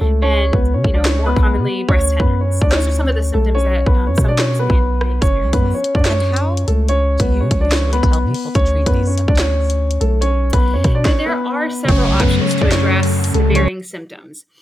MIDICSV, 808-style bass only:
0, 0, Header, 1, 2, 480
1, 0, Start_track
1, 0, Key_signature, 3, "minor"
1, 0, Tempo, 416667
1, 252, Time_signature, 4, 2, 24, 8
1, 15763, End_track
2, 0, Start_track
2, 0, Title_t, "808-style bass"
2, 0, Program_c, 0, 38
2, 11, Note_on_c, 0, 37, 104
2, 588, Note_off_c, 0, 37, 0
2, 612, Note_on_c, 0, 37, 105
2, 852, Note_on_c, 0, 49, 97
2, 869, Note_off_c, 0, 37, 0
2, 966, Note_off_c, 0, 49, 0
2, 972, Note_on_c, 0, 37, 105
2, 1548, Note_off_c, 0, 37, 0
2, 1572, Note_on_c, 0, 35, 108
2, 1811, Note_on_c, 0, 49, 97
2, 1829, Note_off_c, 0, 35, 0
2, 1926, Note_off_c, 0, 49, 0
2, 2172, Note_on_c, 0, 38, 109
2, 2517, Note_off_c, 0, 38, 0
2, 2532, Note_on_c, 0, 42, 101
2, 2992, Note_off_c, 0, 42, 0
2, 3013, Note_on_c, 0, 38, 102
2, 3819, Note_off_c, 0, 38, 0
2, 3852, Note_on_c, 0, 35, 102
2, 4428, Note_off_c, 0, 35, 0
2, 4452, Note_on_c, 0, 35, 104
2, 4692, Note_on_c, 0, 42, 96
2, 4709, Note_off_c, 0, 35, 0
2, 4806, Note_off_c, 0, 42, 0
2, 4812, Note_on_c, 0, 47, 103
2, 5388, Note_off_c, 0, 47, 0
2, 5412, Note_on_c, 0, 35, 101
2, 5988, Note_off_c, 0, 35, 0
2, 6012, Note_on_c, 0, 30, 103
2, 6252, Note_on_c, 0, 37, 101
2, 6269, Note_off_c, 0, 30, 0
2, 6366, Note_off_c, 0, 37, 0
2, 6372, Note_on_c, 0, 42, 99
2, 6602, Note_off_c, 0, 42, 0
2, 6852, Note_on_c, 0, 42, 98
2, 7658, Note_off_c, 0, 42, 0
2, 7691, Note_on_c, 0, 37, 107
2, 8267, Note_off_c, 0, 37, 0
2, 8292, Note_on_c, 0, 37, 108
2, 8531, Note_on_c, 0, 49, 94
2, 8548, Note_off_c, 0, 37, 0
2, 8645, Note_off_c, 0, 49, 0
2, 8652, Note_on_c, 0, 37, 105
2, 9228, Note_off_c, 0, 37, 0
2, 9251, Note_on_c, 0, 35, 109
2, 9491, Note_on_c, 0, 49, 101
2, 9508, Note_off_c, 0, 35, 0
2, 9605, Note_off_c, 0, 49, 0
2, 9851, Note_on_c, 0, 38, 109
2, 10197, Note_off_c, 0, 38, 0
2, 10211, Note_on_c, 0, 42, 99
2, 10672, Note_off_c, 0, 42, 0
2, 10692, Note_on_c, 0, 38, 102
2, 11498, Note_off_c, 0, 38, 0
2, 11531, Note_on_c, 0, 35, 104
2, 12107, Note_off_c, 0, 35, 0
2, 12131, Note_on_c, 0, 35, 104
2, 12371, Note_on_c, 0, 42, 100
2, 12388, Note_off_c, 0, 35, 0
2, 12485, Note_off_c, 0, 42, 0
2, 12492, Note_on_c, 0, 47, 104
2, 12722, Note_off_c, 0, 47, 0
2, 13691, Note_on_c, 0, 30, 104
2, 13931, Note_on_c, 0, 37, 101
2, 13949, Note_off_c, 0, 30, 0
2, 14046, Note_off_c, 0, 37, 0
2, 14052, Note_on_c, 0, 42, 105
2, 14282, Note_off_c, 0, 42, 0
2, 14532, Note_on_c, 0, 42, 99
2, 15338, Note_off_c, 0, 42, 0
2, 15372, Note_on_c, 0, 37, 106
2, 15763, Note_off_c, 0, 37, 0
2, 15763, End_track
0, 0, End_of_file